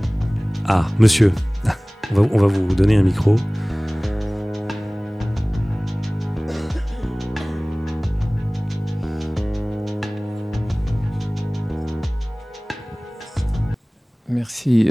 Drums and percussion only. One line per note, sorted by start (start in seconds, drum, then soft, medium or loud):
0.03 kick loud
0.03 cabasa soft
0.21 low conga medium
0.21 cabasa soft
0.54 cabasa soft
0.70 cabasa soft
0.88 cabasa soft
1.21 cabasa soft
1.37 kick loud
1.37 cabasa soft
1.54 cabasa soft
1.87 cabasa soft
2.04 cross-stick medium
2.04 cabasa soft
2.54 cabasa soft
2.70 kick medium
2.70 cabasa soft
2.87 low conga medium
2.87 cabasa soft
3.21 cabasa soft
3.37 cabasa soft
3.54 cabasa soft
3.88 cabasa soft
4.03 kick medium
4.03 cabasa soft
4.20 cabasa soft
4.54 cabasa soft
4.70 cross-stick medium
4.70 cabasa soft
5.20 low conga medium
5.20 cabasa soft
5.36 kick loud
5.36 cabasa soft
5.54 low conga medium
5.54 cabasa soft
5.87 cabasa soft
6.03 cabasa soft
6.20 cabasa soft
6.54 cabasa soft
6.70 kick loud
6.70 cabasa soft
6.87 cabasa soft
7.20 cabasa soft
7.36 cross-stick medium
7.36 cabasa soft
7.87 cabasa soft
8.03 kick loud
8.03 cabasa soft
8.21 low conga medium
8.21 cabasa soft
8.54 cabasa soft
8.70 cabasa medium
8.87 cabasa soft
9.20 cabasa soft
9.37 kick loud
9.37 cabasa soft
9.54 cabasa soft
9.87 cabasa soft
10.03 cross-stick medium
10.03 cabasa medium
10.53 low conga medium
10.53 cabasa soft
10.70 kick loud
10.70 cabasa medium
10.87 low conga medium
10.87 cabasa soft
11.20 cabasa soft
11.36 cabasa soft
11.54 cabasa soft
11.87 cabasa soft
12.03 kick loud
12.03 cabasa medium
12.21 cabasa soft
12.54 cabasa soft
12.70 cross-stick medium
12.70 cabasa medium
13.21 cabasa soft
13.37 kick loud
13.37 cabasa medium
13.54 low conga medium
13.54 cabasa soft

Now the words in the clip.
Ah, monsieur, on va vous donner un micro. Merci.